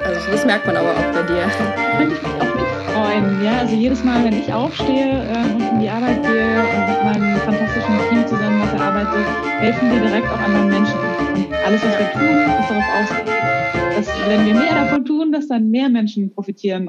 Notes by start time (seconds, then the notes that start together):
0.00 D2 D5, bombo low, high conga, long guiro
0.16 bombo rim
0.32 D4 F4 A4, bombo rim, high conga, short guiro
0.48 short guiro
0.64 A2, high conga, low conga, long guiro
0.80 D4 F4 A4
0.96 D2 D4 F4 A4 C5, bombo low, bombo rim, high conga, short guiro
1.12 D4 A#4, short guiro
1.28 G2, bombo low, high conga, long guiro
1.44 G4 D5, bombo rim
1.60 D4 G4 A#4, bombo rim, high conga, short guiro
1.76 D4 G4 A#4 F5, short guiro
1.92 D3, high conga, low conga, long guiro
2.08 G4 D#5, high conga
2.24 D3 D4 G4 A#4 C5, bombo low, bombo rim, high conga, short guiro
2.40 F4 D5, high conga, short guiro
2.56 G2 G4 C5, bombo low, high conga, low conga, long guiro
2.72 D4 A#4, bombo rim
2.87 D4 G4 A#4 D5, bombo rim, high conga, short guiro
3.03 D4 D#4 G4 C5, short guiro
3.19 D3 D4 A#4, high conga, low conga, long guiro
3.51 D3 D4 G4 A#4, bombo low, bombo rim, high conga, short guiro
3.68 short guiro
3.84 D2, bombo low, high conga, long guiro
4.15 D4 F4 A4, bombo rim, high conga, short guiro
4.31 D4 F4 C5, short guiro
4.47 A2, high conga, low conga, long guiro
4.63 high conga
4.79 A2 D4 F4 A4, bombo low, bombo rim, high conga, short guiro
4.95 short guiro
5.11 D2, bombo low, high conga, low conga, long guiro
5.43 D4 F4 C5, bombo rim, high conga, short guiro
5.59 D4 F4 G4, short guiro
5.75 A2, high conga, low conga, long guiro
6.07 A2 D4 F4 A4 D#5, bombo low, bombo rim, high conga, short guiro
6.23 G4 D5, high conga, short guiro
6.39 G2, bombo low, high conga, long guiro
6.55 A#4 F5
6.71 D4 G4 A#4, bombo rim, high conga, short guiro
6.87 D4 G4 A#4 G5, short guiro
7.03 D3 A#4 G5, high conga, low conga, long guiro
7.19 A4 F5, high conga
7.34 D3 D4 G4 A#4 D5, bombo low, bombo rim, high conga, short guiro
7.51 G4 D#5, high conga, short guiro
7.67 G2 G4 D5, bombo low, high conga, low conga, long guiro
7.83 D#4 C5, bombo rim
7.98 D4 G4 A#4 F5, bombo rim, high conga, short guiro
8.14 D4 G4 A#4 D#5, short guiro
8.31 D3 G4 D5, high conga, low conga, long guiro
8.47 D#4 C5
8.62 D3 D4 G4 A#4, bombo low, bombo rim, high conga, low conga, short guiro
8.78 D4 A4, short guiro
8.95 D2, bombo low, high conga, long guiro
9.11 F4 D5
9.26 D4 F4 A4, bombo rim, high conga, short guiro
9.42 D4 F4 A4 F5, short guiro
9.58 A2, high conga, low conga, long guiro
9.75 G4 D#5, high conga
9.90 A2 D4 F4 A4 C5, bombo low, bombo rim, high conga, short guiro
10.06 short guiro
10.23 D2 F4 D5, bombo low, high conga, low conga, long guiro
10.39 bombo rim
10.54 D4 F4 C5, bombo rim, high conga, short guiro
10.70 D4 F4 A4, short guiro
10.87 A2, high conga, low conga, long guiro
11.03 A4
11.18 A2 D4 F4 A4 D5, bombo low, bombo rim, high conga, short guiro
11.35 high conga, short guiro
11.51 F2 A4 D#5, bombo low, high conga, long guiro
11.67 bombo rim
11.82 C4 F4 A4, bombo rim, high conga, short guiro
11.98 C4 F4 G4, short guiro
12.14 A2 A4 F5, high conga, low conga, long guiro
12.30 high conga
12.46 A2 C4 F4 A4 C5 G5, bombo low, bombo rim, high conga, short guiro
12.62 high conga, short guiro
12.78 F2 C5 A5, bombo low, high conga, long guiro
12.95 bombo rim
13.10 C4 F4 A4 F5, bombo rim, high conga, short guiro
13.26 C4 F4 A4 F5, short guiro
13.42 A2, high conga, low conga, long guiro
13.58 high conga
13.73 A2 C4 F4 A4 C5, bombo low, bombo rim, high conga, low conga, short guiro
13.91 short guiro
14.06 C2 G4 D#5, bombo low, high conga, long guiro
14.23 bombo rim
14.37 D#4 G4 C5, bombo rim, high conga, short guiro
14.54 D#4 G4 C5 F5, short guiro
14.70 D#2, high conga, low conga, long guiro
14.86 high conga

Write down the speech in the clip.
Also das merkt man aber auch bei dir. Wie könnte ich mich auch nicht freuen. Ja, also jedes Mal, wenn ich aufstehe ähm, und in die Arbeit gehe und mit meinem fantastischen Team zusammen was erarbeite, helfen wir direkt auch anderen Menschen. Und alles, was ja. wir tun, ist darauf ausgelegt, dass wenn wir mehr davon tun, dass dann mehr Menschen profitieren.